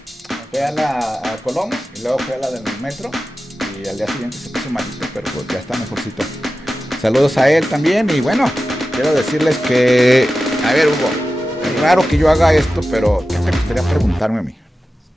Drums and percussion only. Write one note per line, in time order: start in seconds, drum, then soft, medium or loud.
0.07 open hi-hat loud
0.07 tambourine medium
0.19 closed hi-hat medium
0.19 tambourine soft
0.30 kick loud
0.30 snare medium
0.30 tambourine soft
0.43 closed hi-hat soft
0.54 open hi-hat loud
0.54 tambourine loud
0.67 closed hi-hat medium
0.67 tambourine medium
0.78 kick loud
0.78 snare medium
0.78 tambourine soft
0.90 closed hi-hat soft
1.01 open hi-hat loud
1.01 tambourine medium
1.14 closed hi-hat medium
1.14 tambourine medium
1.25 kick loud
1.25 snare medium
1.25 tambourine soft
1.38 closed hi-hat medium
1.48 open hi-hat loud
1.48 tambourine medium
1.61 closed hi-hat medium
1.61 tambourine medium
1.72 kick loud
1.72 snare medium
1.72 tambourine soft
1.85 closed hi-hat medium
1.95 open hi-hat loud
1.95 tambourine medium
2.09 closed hi-hat medium
2.09 tambourine medium
2.19 kick loud
2.19 snare medium
2.19 tambourine soft
2.32 closed hi-hat soft
2.43 open hi-hat loud
2.43 tambourine medium
2.56 closed hi-hat medium
2.56 tambourine medium
2.67 kick loud
2.67 snare medium
2.67 tambourine soft
2.79 closed hi-hat soft
2.90 open hi-hat loud
2.90 tambourine medium
3.03 closed hi-hat medium
3.03 tambourine medium
3.14 kick loud
3.14 snare medium
3.14 tambourine soft
3.27 closed hi-hat soft
3.37 open hi-hat loud
3.37 tambourine medium
3.50 closed hi-hat medium
3.50 tambourine soft
3.61 kick loud
3.61 snare medium
3.61 tambourine soft
3.74 closed hi-hat soft
3.84 open hi-hat loud
3.84 tambourine loud
3.98 closed hi-hat medium
3.98 tambourine medium
4.08 kick loud
4.08 snare medium
4.08 tambourine soft
4.21 closed hi-hat soft
4.32 open hi-hat loud
4.32 tambourine loud
4.44 closed hi-hat medium
4.44 tambourine medium
4.56 kick loud
4.56 snare medium
4.56 tambourine soft
4.68 closed hi-hat soft
4.79 snare medium
4.79 open hi-hat loud
4.79 tambourine medium
4.92 closed hi-hat medium
4.92 tambourine medium
5.03 kick loud
5.03 snare medium
5.03 tambourine soft
5.16 closed hi-hat soft
5.26 snare medium
5.26 open hi-hat loud
5.26 tambourine medium
5.39 closed hi-hat medium
5.39 tambourine soft
5.50 kick loud
5.50 snare medium
5.50 tambourine soft
5.63 closed hi-hat medium
5.74 snare medium
5.74 open hi-hat loud
5.74 tambourine medium
5.86 closed hi-hat medium
5.86 tambourine soft
5.97 kick loud
5.97 snare medium
5.97 tambourine soft
6.10 closed hi-hat soft
6.21 snare medium
6.21 open hi-hat loud
6.21 tambourine loud
6.34 closed hi-hat medium
6.34 tambourine soft
6.45 kick loud
6.45 snare medium
6.45 tambourine soft
6.57 closed hi-hat soft
6.68 snare medium
6.68 open hi-hat loud
6.68 tambourine medium
6.81 closed hi-hat medium
6.81 tambourine medium
6.92 kick loud
6.92 snare medium
6.92 tambourine soft
7.05 closed hi-hat soft
7.15 snare medium
7.15 open hi-hat loud
7.15 tambourine medium
7.28 closed hi-hat medium
7.28 tambourine medium
7.38 kick loud
7.38 snare medium
7.38 tambourine soft
7.52 closed hi-hat medium
7.63 snare medium
7.63 open hi-hat loud
7.63 tambourine medium
7.75 closed hi-hat medium
7.75 tambourine medium
7.86 kick loud
7.86 snare medium
7.86 tambourine soft
7.99 closed hi-hat soft
8.10 snare loud
8.10 open hi-hat loud
8.10 tambourine medium
8.23 closed hi-hat medium
8.23 tambourine medium
8.33 kick loud
8.33 snare medium
8.33 tambourine soft
8.46 snare medium
8.46 closed hi-hat soft
8.57 snare medium
8.57 open hi-hat loud
8.57 tambourine loud
8.70 snare medium
8.70 closed hi-hat medium
8.70 tambourine medium
8.80 kick loud
8.80 snare loud
8.80 tambourine soft
8.94 snare medium
8.94 closed hi-hat medium
9.04 snare medium
9.04 open hi-hat loud
9.04 tambourine medium
9.17 snare medium
9.17 closed hi-hat medium
9.17 tambourine soft
9.28 kick loud
9.28 snare medium
9.28 tambourine soft
9.41 snare medium
9.41 closed hi-hat medium
9.52 snare medium
9.52 open hi-hat loud
9.52 tambourine medium
9.64 snare medium
9.64 closed hi-hat medium
9.64 tambourine medium
9.75 kick loud
9.75 snare loud
9.88 snare medium
9.88 closed hi-hat soft
9.99 snare loud
9.99 open hi-hat loud
9.99 tambourine medium
10.12 snare medium
10.12 closed hi-hat medium
10.12 tambourine soft
10.22 kick loud
10.22 snare loud
10.22 tambourine soft
10.29 snare medium
10.36 snare medium
10.36 closed hi-hat soft
10.41 snare medium
10.46 snare loud
10.46 open hi-hat loud
10.46 tambourine medium
10.53 snare loud
10.59 snare medium
10.59 closed hi-hat medium
10.59 tambourine medium
10.64 snare medium
10.70 kick loud
10.70 snare loud
10.70 tambourine soft
10.76 snare medium
10.83 snare medium
10.83 closed hi-hat medium
10.88 snare medium
10.93 snare loud
10.93 open hi-hat loud
10.93 tambourine medium
11.00 snare medium
11.06 snare medium
11.06 closed hi-hat medium
11.06 tambourine soft
11.12 snare medium
11.64 snare medium
11.77 snare medium
12.01 snare medium
12.11 kick loud
12.11 closed hi-hat medium
12.11 crash loud
12.11 tambourine soft
12.35 closed hi-hat medium
12.35 open hi-hat loud
12.35 tambourine medium
12.48 tambourine soft
12.58 kick loud
12.58 snare loud
12.58 closed hi-hat medium
12.58 tambourine soft
12.72 closed hi-hat soft
12.82 closed hi-hat medium
12.82 open hi-hat loud
12.82 tambourine loud
12.95 snare soft
12.95 closed hi-hat medium
12.95 tambourine medium
13.05 kick loud
13.05 closed hi-hat medium
13.05 tambourine soft
13.18 snare soft
13.18 closed hi-hat soft
13.30 closed hi-hat medium
13.30 open hi-hat loud
13.30 tambourine medium
13.42 closed hi-hat soft
13.42 tambourine medium
13.53 kick loud
13.53 snare loud
13.53 closed hi-hat medium
13.53 tambourine soft
13.66 closed hi-hat medium
13.77 closed hi-hat medium
13.77 open hi-hat loud
13.77 tambourine medium
13.89 tambourine medium
14.00 kick loud
14.00 closed hi-hat medium
14.00 tambourine soft
14.14 snare soft